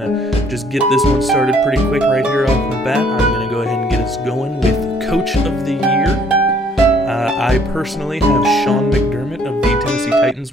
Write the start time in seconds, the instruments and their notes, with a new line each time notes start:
Already playing: steel-string acoustic guitar E2 D4 G#4
0.06 steel-string acoustic guitar G#3
0.33 steel-string acoustic guitar E3, kick
0.79 steel-string acoustic guitar G#4, resonator guitar played with a steel bar B5
1.04 steel-string acoustic guitar B2 D4, kick
1.29 resonator guitar played with a steel bar G5
1.53 resonator guitar played with a steel bar E5
1.76 steel-string acoustic guitar E3 G#3, resonator guitar played with a steel bar D5, kick
2.01 resonator guitar played with a steel bar E5
2.23 steel-string acoustic guitar G#4, resonator guitar played with a steel bar D5
2.48 steel-string acoustic guitar B2 A3, resonator guitar played with a steel bar B4, kick
2.52 steel-string acoustic guitar D#4 F#4
2.71 resonator guitar played with a steel bar A4
2.93 steel-string acoustic guitar A3, resonator guitar played with a steel bar B4
3.19 steel-string acoustic guitar D#3, resonator guitar played with a steel bar B4, kick
3.66 steel-string acoustic guitar F#4
3.91 steel-string acoustic guitar F#2 D#4, kick
4.62 steel-string acoustic guitar D#3 A3, kick
5.08 steel-string acoustic guitar F#4
5.34 steel-string acoustic guitar A2 G3 C#4 G4, kick
5.79 steel-string acoustic guitar G3, resonator guitar played with a steel bar G5
6.04 steel-string acoustic guitar E3, kick
6.31 resonator guitar played with a steel bar G5
6.49 steel-string acoustic guitar G4
6.77 steel-string acoustic guitar E2 C#4, resonator guitar played with a steel bar E5, kick
7.28 resonator guitar played with a steel bar A5
7.49 steel-string acoustic guitar E3 G3, kick
7.94 steel-string acoustic guitar G4
8.21 steel-string acoustic guitar E2 G#3 D4 G#4, resonator guitar played with a steel bar B5, kick
8.45 resonator guitar played with a steel bar G#5
8.66 steel-string acoustic guitar G#3
8.92 steel-string acoustic guitar E3, kick
9.39 steel-string acoustic guitar G#4
9.63 steel-string acoustic guitar B2 B3, resonator guitar played with a steel bar B4, kick
9.86 steel-string acoustic guitar D4, resonator guitar played with a steel bar D5
10.12 resonator guitar played with a steel bar E5